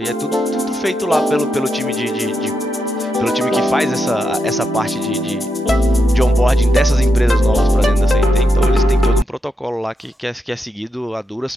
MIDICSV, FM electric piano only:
0, 0, Header, 1, 2, 480
1, 0, Start_track
1, 0, Key_signature, 0, "minor"
1, 0, Tempo, 535714
1, 1250, Time_signature, 4, 2, 24, 8
1, 8262, End_track
2, 0, Start_track
2, 0, Title_t, "FM electric piano"
2, 0, Program_c, 0, 5
2, 0, Control_c, 0, 64, 127
2, 0, Note_on_c, 0, 57, 64
2, 0, Note_on_c, 0, 60, 61
2, 0, Note_on_c, 0, 62, 58
2, 0, Note_on_c, 0, 65, 59
2, 0, Note_on_c, 0, 67, 73
2, 256, Note_off_c, 0, 57, 0
2, 267, Note_off_c, 0, 62, 0
2, 274, Note_off_c, 0, 65, 0
2, 276, Note_off_c, 0, 60, 0
2, 279, Note_off_c, 0, 67, 0
2, 281, Note_on_c, 0, 57, 53
2, 287, Note_on_c, 0, 60, 52
2, 292, Note_on_c, 0, 62, 52
2, 298, Note_on_c, 0, 65, 53
2, 303, Note_on_c, 0, 69, 61
2, 978, Note_off_c, 0, 57, 0
2, 989, Note_on_c, 0, 57, 78
2, 1001, Note_off_c, 0, 62, 0
2, 1001, Note_on_c, 0, 59, 70
2, 1008, Note_off_c, 0, 60, 0
2, 1012, Note_on_c, 0, 62, 71
2, 1014, Note_off_c, 0, 65, 0
2, 1016, Note_off_c, 0, 69, 0
2, 1019, Control_c, 0, 64, 0
2, 1023, Note_on_c, 0, 63, 70
2, 1035, Note_on_c, 0, 67, 84
2, 1183, Control_c, 0, 64, 127
2, 2651, Note_off_c, 0, 59, 0
2, 2657, Note_off_c, 0, 62, 0
2, 2663, Note_off_c, 0, 63, 0
2, 2669, Note_off_c, 0, 67, 0
2, 2818, Note_on_c, 0, 67, 62
2, 2823, Note_on_c, 0, 59, 54
2, 2884, Note_off_c, 0, 57, 0
2, 2926, Note_off_c, 0, 67, 0
2, 2928, Note_off_c, 0, 59, 0
2, 2933, Note_on_c, 0, 71, 71
2, 2938, Note_on_c, 0, 63, 57
2, 3050, Note_off_c, 0, 71, 0
2, 3053, Note_off_c, 0, 63, 0
2, 3056, Note_on_c, 0, 75, 59
2, 3062, Note_on_c, 0, 67, 52
2, 3147, Note_on_c, 0, 55, 72
2, 3159, Note_on_c, 0, 59, 71
2, 3171, Note_on_c, 0, 62, 70
2, 3181, Note_on_c, 0, 64, 69
2, 3182, Note_off_c, 0, 67, 0
2, 3182, Control_c, 0, 64, 0
2, 3193, Note_on_c, 0, 67, 85
2, 3283, Note_off_c, 0, 75, 0
2, 3330, Control_c, 0, 64, 127
2, 5042, Note_off_c, 0, 55, 0
2, 5049, Note_off_c, 0, 59, 0
2, 5054, Note_off_c, 0, 62, 0
2, 5060, Note_off_c, 0, 64, 0
2, 5066, Note_off_c, 0, 67, 0
2, 5068, Note_on_c, 0, 57, 61
2, 5078, Note_on_c, 0, 59, 54
2, 5091, Note_on_c, 0, 60, 57
2, 5101, Note_on_c, 0, 64, 59
2, 5103, Control_c, 0, 64, 0
2, 5113, Note_on_c, 0, 67, 69
2, 5260, Control_c, 0, 64, 127
2, 6725, Note_off_c, 0, 57, 0
2, 6730, Note_off_c, 0, 59, 0
2, 6737, Note_off_c, 0, 60, 0
2, 6742, Note_off_c, 0, 64, 0
2, 6748, Note_off_c, 0, 67, 0
2, 6748, Note_on_c, 0, 57, 65
2, 6761, Note_on_c, 0, 60, 59
2, 6772, Note_on_c, 0, 62, 57
2, 6780, Control_c, 0, 64, 0
2, 6784, Note_on_c, 0, 65, 59
2, 6796, Note_on_c, 0, 67, 75
2, 6963, Control_c, 0, 64, 127
2, 8262, Note_off_c, 0, 57, 0
2, 8262, Note_off_c, 0, 60, 0
2, 8262, Note_off_c, 0, 62, 0
2, 8262, Note_off_c, 0, 65, 0
2, 8262, Note_off_c, 0, 67, 0
2, 8262, End_track
0, 0, End_of_file